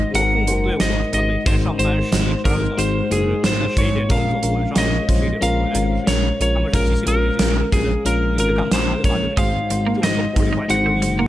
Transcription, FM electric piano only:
0.00 1.47 G#2 medium
0.00 0.14 G#3 medium
0.00 0.14 D#4 medium
0.00 0.15 F#4 medium
0.00 0.48 C5 medium
0.14 0.39 G#3 medium
0.14 0.39 D#4 medium
0.14 0.39 F#4 medium
0.14 0.40 A#4 loud
0.47 0.72 G#3 medium
0.47 0.72 D#4 medium
0.47 0.72 F#4 medium
0.47 0.72 C5 medium
0.80 1.05 G#3 medium
0.80 1.05 D#4 medium
0.80 1.05 F#4 medium
0.80 1.05 C5 medium
1.13 1.38 G#3 medium
1.13 1.38 D#4 medium
1.13 1.39 F#4 medium
1.13 1.39 D#5 medium
1.46 2.41 G#2 medium
1.46 1.71 G#3 medium
1.46 1.71 D#4 medium
1.46 1.72 F#4 medium
1.46 1.72 C5 medium
1.79 2.04 G#3 medium
1.79 2.04 D#4 medium
1.79 2.04 F#4 medium
1.79 2.04 C5 medium
2.12 2.37 G#3 medium
2.12 2.37 D#4 medium
2.12 2.37 F#4 medium
2.12 2.37 C5 medium
2.45 2.70 G#3 medium
2.45 2.70 D#4 medium
2.45 2.70 F#4 medium
2.45 2.70 C5 medium
2.77 3.03 G#3 medium
2.77 3.03 D#4 medium
2.77 3.03 F#4 medium
2.77 3.03 C5 loud
3.10 3.36 G#3 medium
3.10 3.36 D#4 medium
3.10 3.36 F#4 medium
3.10 3.36 G#4 medium
3.43 3.68 G#3 medium
3.43 3.69 D#4 medium
3.43 3.69 F#4 medium
3.43 3.69 C5 medium
3.76 4.02 G#3 medium
3.76 4.02 D#4 medium
3.76 4.02 F#4 medium
3.76 4.02 C5 medium
4.09 5.05 A#2 medium
4.09 4.34 G#3 medium
4.09 4.35 C#4 medium
4.09 4.35 F4 medium
4.09 4.35 A#4 loud
4.42 4.68 G#3 medium
4.42 4.68 C#4 medium
4.42 4.68 F4 medium
4.42 4.68 A#4 medium
4.76 5.01 G#3 medium
4.76 5.01 C#4 medium
4.76 5.01 F4 medium
4.76 5.01 C#5 medium
5.08 5.33 G#3 medium
5.08 5.34 C#4 medium
5.08 5.34 F4 medium
5.08 5.34 C5 medium
5.41 5.66 G#3 medium
5.41 5.66 C#4 medium
5.41 5.67 F4 medium
5.41 5.67 A#4 loud
5.73 5.99 G#3 medium
5.73 5.99 C#4 medium
5.73 6.00 F4 medium
5.73 6.00 A#4 medium
6.07 6.32 G#3 medium
6.07 6.32 C#4 medium
6.07 6.33 F4 medium
6.07 6.33 A#4 medium
6.40 6.65 G#3 medium
6.40 6.66 C#4 medium
6.40 6.66 F4 medium
6.40 6.66 A#4 medium
6.73 7.68 A#2 medium
6.73 6.98 G#3 medium
6.73 6.98 C#4 medium
6.73 6.99 F4 medium
6.73 6.99 A#4 loud
7.06 7.31 G#3 medium
7.06 7.31 C#4 medium
7.06 7.32 F4 medium
7.06 7.32 A#4 medium
7.39 7.64 G#3 medium
7.39 7.65 C#4 medium
7.39 7.65 F4 medium
7.39 7.65 A#4 medium
7.72 7.97 G#3 medium
7.72 7.97 C#4 medium
7.72 7.97 F4 medium
7.72 7.98 A#4 medium
8.05 8.30 G#3 medium
8.05 8.30 C#4 medium
8.05 8.31 F4 medium
8.05 8.31 A#4 loud
8.38 8.63 G#3 medium
8.38 8.63 C#4 medium
8.38 8.63 F4 medium
8.38 8.64 A#4 medium
8.71 8.96 G#3 medium
8.71 8.96 C#4 medium
8.71 8.96 F4 medium
8.71 8.97 A#4 medium
9.04 9.29 G#3 medium
9.04 9.29 C#4 medium
9.04 9.29 F4 medium
9.04 9.29 A#4 medium
9.37 10.33 G#2 medium
9.37 9.62 G#3 medium
9.37 9.62 D#4 medium
9.37 9.63 F#4 medium
9.37 9.63 C5 loud
9.70 9.95 G#3 medium
9.70 9.95 D#4 medium
9.70 9.96 F#4 medium
9.70 9.96 C5 medium
10.03 10.28 G#3 medium
10.03 10.28 D#4 medium
10.03 10.29 F#4 medium
10.03 10.29 C5 medium
10.36 10.61 G#3 medium
10.36 10.61 D#4 medium
10.36 10.61 F#4 medium
10.36 10.61 C5 medium
10.68 10.94 G#3 medium
10.68 10.94 D#4 medium
10.68 10.94 F#4 medium
10.68 10.94 C5 loud
11.02 11.26 G#3 medium
11.02 11.26 D#4 medium
11.02 11.26 F#4 medium
11.02 11.26 C5 medium

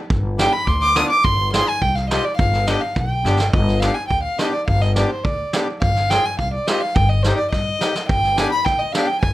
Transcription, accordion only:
0.38 0.53 B3 medium
0.38 0.53 D4 medium
0.38 0.53 G4 medium
0.95 1.10 B3 medium
0.95 1.10 D4 medium
0.95 1.11 F4 medium
1.52 1.67 C4 medium
1.52 1.67 F4 medium
1.52 1.68 G#4 medium
2.10 2.24 C4 medium
2.10 2.25 F4 medium
2.10 2.25 G4 medium
2.67 2.82 B3 medium
2.67 2.82 D4 medium
2.67 2.82 G4 medium
3.24 3.39 B3 medium
3.24 3.39 D4 medium
3.24 3.39 G4 medium
3.81 3.95 B3 medium
3.81 3.96 D4 soft
3.81 3.96 G4 medium
4.38 4.52 B3 medium
4.38 4.53 D4 medium
4.38 4.53 G4 medium
4.96 5.10 B3 medium
4.96 5.10 D4 medium
4.96 5.11 G4 medium
5.53 5.67 B3 medium
5.53 5.68 D4 medium
5.53 5.68 G4 medium
6.09 6.24 C4 medium
6.09 6.24 F4 medium
6.09 6.25 G#4 medium
6.67 6.81 C4 medium
6.67 6.82 F4 medium
6.67 6.82 G4 medium
7.25 7.38 C4 medium
7.25 7.39 D#4 medium
7.25 7.39 G4 medium
7.80 7.94 C4 medium
7.80 7.95 D#4 medium
7.80 7.95 G4 medium
8.36 8.51 B3 medium
8.36 8.51 D4 medium
8.36 8.51 G4 medium
8.93 9.08 B3 medium
8.93 9.08 D4 medium
8.93 9.09 G4 medium

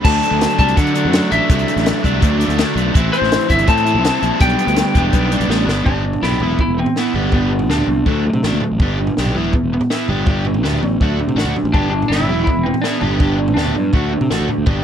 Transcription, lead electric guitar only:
0.05 0.58 A5 loud
0.59 0.76 A5 loud
0.76 1.33 F#5 medium
1.32 2.73 E5 medium
3.13 3.50 C5 loud
3.50 3.68 E5 loud
3.68 4.41 A5 loud
4.41 5.46 G5 loud
5.86 6.24 D4 medium
6.23 6.57 E4 medium
6.61 6.77 E4 medium
6.79 6.97 C4 medium
6.99 7.33 B3 medium
7.34 7.70 B3 medium
7.71 8.58 D4 medium
11.73 11.89 D4 medium
11.90 12.08 D4 medium
12.08 12.43 E4 medium
12.44 12.65 E4 medium
12.63 12.81 C4 medium
12.81 12.98 D4 medium
13.00 13.53 D4 medium
13.54 14.43 D4 medium

